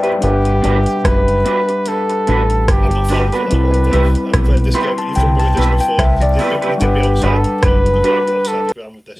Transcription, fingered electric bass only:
0.23 0.60 G1 loud
0.64 0.85 G1 medium
1.05 1.43 F#1 medium
2.29 2.66 A1 medium
2.69 3.29 G1 medium
3.52 3.90 C2 medium
3.93 4.14 C2 medium
4.34 4.72 B1 loud
5.17 5.54 C2 medium
5.58 5.79 B1 medium
5.99 6.37 C2 medium
6.81 7.19 G1 loud
7.23 7.44 G1 medium
7.63 8.01 F#1 medium

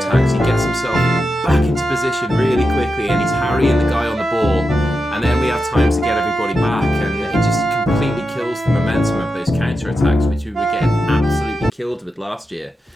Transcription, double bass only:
0.13 0.35 C2 medium
0.39 0.62 A1 medium
0.94 1.17 E1 medium
1.48 1.71 D2 medium
2.30 2.52 A1 medium
2.56 2.78 D2 medium
3.09 3.32 A1 medium
3.36 3.62 C2 soft
3.63 3.85 D2 medium
4.43 4.65 D2 soft
4.69 4.92 D2 medium
5.23 5.45 D2 medium
5.75 5.98 D2 medium
6.54 6.77 A1 medium
6.81 7.03 D2 medium
7.34 7.57 A1 medium
7.87 8.09 A1 medium
8.67 8.90 E1 medium
8.94 9.17 A1 medium
9.48 9.70 E1 medium
9.74 10.00 C2 soft
10.01 10.24 D2 medium
10.81 11.04 A1 medium
11.08 11.31 D2 medium
11.62 11.70 A1 medium

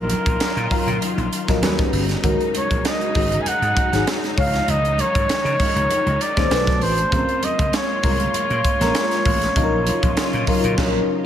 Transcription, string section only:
0.00 1.60 D#3 medium
0.00 1.60 F#3 medium
0.00 1.60 F4 medium
1.62 2.22 C#3 medium
1.62 2.23 G3 medium
1.62 2.23 B3 medium
1.62 6.47 D#4 medium
2.23 4.35 C#3 medium
2.23 4.35 F#3 medium
2.23 4.35 G#3 medium
4.37 7.09 D#3 medium
4.37 6.49 F3 medium
4.37 6.49 G#3 medium
6.53 7.12 B2 medium
6.53 7.12 A3 medium
6.53 7.12 D4 medium
7.13 9.54 G#3 medium
7.13 9.54 A#3 medium
7.13 9.54 F4 medium
9.57 11.26 C#3 medium
9.57 11.26 F#3 medium
9.57 11.26 D#4 medium
9.57 11.26 F4 medium

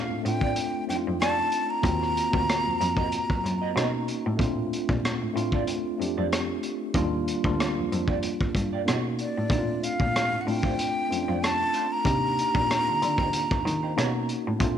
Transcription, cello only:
0.11 0.21 A2 soft
0.25 0.54 A2 medium
0.89 1.02 F2 soft
1.07 1.20 F2 medium
1.84 2.13 D#2 medium
2.34 2.47 D2 medium
2.66 2.76 F2 soft
2.81 3.09 F2 medium
3.31 3.41 F#2 soft
3.44 3.73 F#2 medium
3.76 4.05 B2 medium
4.26 4.39 A2 medium
4.40 4.68 A#2 medium
4.90 5.02 A#2 medium
5.22 5.32 A2 soft
5.36 5.65 A2 medium
6.00 6.13 F2 soft
6.18 6.30 F2 medium
6.95 7.24 D#2 medium
7.45 7.57 D2 medium
7.78 7.88 F2 soft
7.93 8.20 F2 medium
8.42 8.51 G2 soft
8.55 8.84 G2 medium
8.88 9.16 B2 medium
9.38 9.50 A2 medium
9.51 9.79 A#2 medium
10.01 10.13 A#2 medium
10.33 10.43 A2 soft
10.47 10.75 A2 medium
11.11 11.23 F2 soft
11.28 11.41 F2 medium
12.06 12.34 C3 medium
12.56 12.68 A#2 medium
12.88 12.98 D3 soft
13.02 13.30 D3 medium
13.52 13.62 D#3 soft
13.66 13.97 D#3 medium
13.98 14.26 B2 loud
14.48 14.60 A2 medium
14.61 14.78 A#2 loud

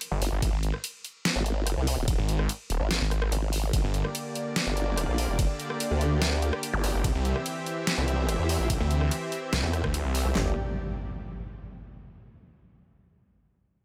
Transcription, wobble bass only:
0.22 0.31 G1 loud
0.42 0.51 G#1 loud
1.36 1.75 G#1 loud
1.77 1.96 C2 loud
1.98 2.17 D#1 loud
2.81 3.00 G#1 loud
3.32 3.72 G#1 loud
3.73 3.82 G1 loud
4.67 5.06 G1 loud
5.08 5.27 A#1 loud
5.29 5.48 F1 medium
5.91 6.51 D2 loud
6.84 6.93 G1 loud
7.04 7.13 C2 loud
7.98 8.37 C2 loud
8.39 8.58 E2 loud
8.60 8.79 A#1 loud
9.63 9.82 E2 loud
10.25 10.34 C2 loud
10.35 10.55 G1 loud

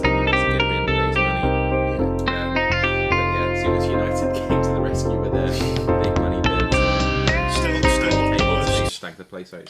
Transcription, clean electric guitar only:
0.05 0.25 D#4 medium
0.27 0.33 A4 medium
0.33 0.59 G4 medium
0.60 0.87 A#4 medium
0.88 1.16 A4 medium
1.16 1.95 G4 medium
2.28 2.56 C4 medium
2.56 2.72 D#4 medium
2.72 2.83 F4 medium
2.84 3.12 G4 medium
3.12 6.13 F4 medium
6.46 6.74 A4 medium
6.74 7.30 G4 medium
7.29 7.69 F4 medium
7.69 7.80 D#4 medium
7.85 8.36 D#4 medium
8.40 8.89 G4 medium

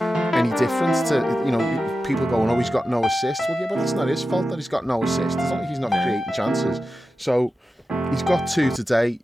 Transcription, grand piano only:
0.15 0.30 F3 loud
0.15 0.30 F4 medium
0.15 0.30 F5 medium
0.33 0.48 A3 medium
0.33 0.48 A4 medium
0.33 0.48 C5 medium
0.51 0.80 G3 medium
0.51 0.81 G4 medium
0.51 0.81 A#4 medium
0.87 1.16 E3 loud
0.87 1.17 E4 medium
0.87 1.17 E5 medium
1.23 1.53 G3 medium
1.23 1.53 G4 medium
1.23 1.53 A#4 medium
1.59 1.74 E3 loud
1.59 1.74 E4 medium
1.59 1.74 E5 loud
1.77 2.07 G3 medium
1.77 2.07 G4 medium
1.77 2.07 A#4 medium
2.12 2.64 F2 medium
2.12 2.65 C3 medium
2.12 2.65 A3 medium
2.49 3.00 F5 medium
3.03 3.37 G5 loud
3.39 3.90 E5 loud
3.75 4.27 C3 medium
3.75 4.27 E3 medium
3.75 4.27 A#3 medium
4.30 4.46 C3 medium
4.30 4.46 E3 soft
4.30 4.46 A#3 medium
5.01 5.53 F2 medium
5.01 5.53 C3 medium
5.01 5.54 A3 medium
5.38 5.88 F5 medium
5.92 6.25 G5 loud
6.28 6.78 E5 medium
6.46 6.70 C3 medium
6.46 6.70 E3 medium
6.46 6.71 A#3 medium
7.90 8.41 F2 medium
7.90 8.42 C3 medium
7.90 8.42 A3 medium
8.26 8.76 G5 medium
8.62 8.76 F2 medium
8.62 8.76 C3 medium
8.62 8.76 A3 medium

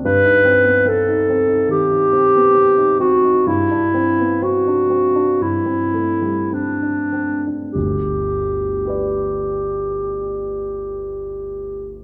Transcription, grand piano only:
0.05 1.65 G2 soft
0.24 0.57 D#4 soft
0.45 0.78 C4 soft
0.64 0.85 B3 soft
0.85 1.19 C4 soft
1.08 1.41 D#4 soft
1.30 1.62 C4 soft
1.48 1.81 D#4 soft
1.68 2.02 D#3 soft
1.91 2.24 D#4 soft
2.13 2.47 C4 soft
2.36 2.56 B3 soft
2.55 2.91 C4 soft
2.78 3.14 D#4 soft
3.00 3.37 C4 soft
3.24 3.47 D#4 soft
3.47 5.37 G2 soft
3.71 4.09 D4 soft
3.94 4.33 C4 soft
4.20 4.43 B3 soft
4.42 4.81 C4 soft
4.67 5.06 D4 soft
4.90 5.31 C4 soft
5.15 5.57 D4 soft
5.41 7.70 G2 soft
5.66 6.11 C4 soft
5.94 6.40 A3 soft
6.22 6.52 G3 soft
6.52 7.02 C4 soft
6.83 7.34 D4 soft
7.13 7.62 C4 soft
7.47 7.74 D4 soft
7.75 12.02 G1 soft
7.75 12.01 D2 soft
8.85 12.04 G4 soft
8.85 12.04 B4 soft
8.89 12.04 D5 soft

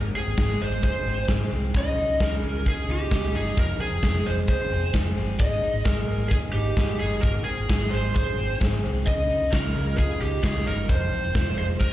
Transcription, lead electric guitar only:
0.16 0.62 G#4 medium
0.62 0.83 C5 medium
0.84 1.26 C5 medium
1.77 2.23 D#5 loud
2.23 2.64 A#4 medium
2.69 2.91 G#4 medium
2.92 3.35 G4 medium
3.36 3.58 G#4 medium
3.60 3.81 A#4 medium
3.81 4.28 G#4 medium
4.26 4.32 C5 medium
4.50 4.92 C5 medium
5.40 5.83 D#5 medium
5.85 6.28 A#4 medium
6.29 6.35 G#4 medium
6.53 7.00 G4 medium
7.00 7.21 G#4 medium
7.22 7.44 A#4 medium
7.44 7.92 G#4 medium
7.90 8.14 C5 medium
8.15 8.58 C5 medium
9.07 9.54 D#5 loud
9.52 9.97 A#4 medium
9.97 10.21 G#4 medium
10.21 10.43 G4 medium
10.43 10.67 G#4 medium
10.68 10.91 A#4 medium
10.90 11.57 C5 medium
11.58 11.64 C5 medium
11.81 11.92 A#4 medium

